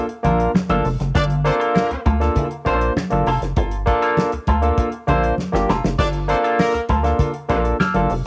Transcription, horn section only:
1.16 1.25 D4 loud
1.16 1.25 D5 loud
1.46 1.55 C4 medium
1.46 1.55 C5 loud
1.75 1.99 A#3 medium
1.75 1.99 A#4 medium
2.66 2.78 C4 medium
2.66 2.78 C5 medium
5.99 6.08 D4 loud
5.99 6.08 D5 loud
6.29 6.38 C4 medium
6.29 6.38 C5 medium
6.59 6.83 A#3 loud
6.59 6.83 A#4 loud
7.49 7.62 C4 medium
7.49 7.62 C5 medium

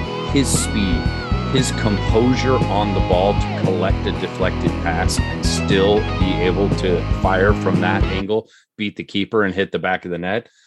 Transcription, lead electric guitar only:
0.00 0.29 B4 loud
0.56 1.27 F#5 loud
1.27 1.56 E5 loud
1.58 1.73 G#5 medium
1.73 1.97 F#5 medium
1.97 2.09 B4 medium
2.10 3.60 G#4 medium
5.18 5.31 A#5 loud
5.45 5.57 G#5 medium
5.57 5.70 E5 medium
5.73 5.84 A#5 medium
5.97 6.09 G#5 medium
6.09 6.21 D#5 medium
6.21 6.46 G#4 loud
8.03 8.22 C#5 medium
8.03 8.22 A#5 medium

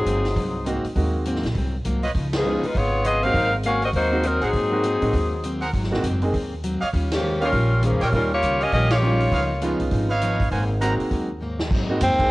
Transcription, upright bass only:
0.05 0.33 G1 medium
0.36 0.81 C2 medium
0.84 muted upright bass stroke soft
0.96 1.40 D#2 medium
1.43 1.54 A#1 medium
1.55 1.83 C2 medium
1.85 2.13 C2 medium
2.15 2.60 C#2 medium
2.63 muted upright bass stroke soft
2.75 3.31 G#1 medium
3.34 3.91 G#1 medium
3.93 4.39 D#2 medium
4.42 4.53 A1 medium
4.53 4.99 G#2 medium
5.02 5.13 A2 medium
5.13 5.70 D#2 medium
5.73 6.01 G#1 medium
6.03 6.31 F#1 medium
6.33 6.78 D#2 medium
6.82 muted upright bass stroke soft
6.93 7.50 D#2 medium
7.53 7.90 A#1 medium
7.92 8.01 F2 medium
8.02 8.11 A#2 medium
8.13 8.40 D#2 medium
8.42 8.70 C#2 medium
8.72 9.29 A#1 medium
9.32 9.77 C#2 medium
9.80 9.90 C2 medium
9.92 10.48 G#1 medium
10.51 10.96 G#1 medium
10.99 muted upright bass stroke soft
11.11 11.68 D#2 medium
11.71 12.00 G#2 medium
12.01 12.10 F#2 medium
12.10 12.20 D#2 medium
12.21 12.30 C2 medium

